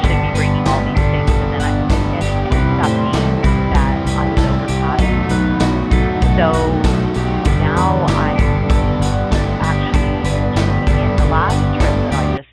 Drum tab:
HH |xxxxxxxx|xxxxxxxx|xxxxxxxx|xxxxxxxx|
SD |--o---o-|--o---o-|--o---o-|--o---o-|
BD |o--oo-o-|o--oo-o-|o--oo-o-|o--oo-o-|

HH |xxxxxxxx|
SD |--o---o-|
BD |o--oo-o-|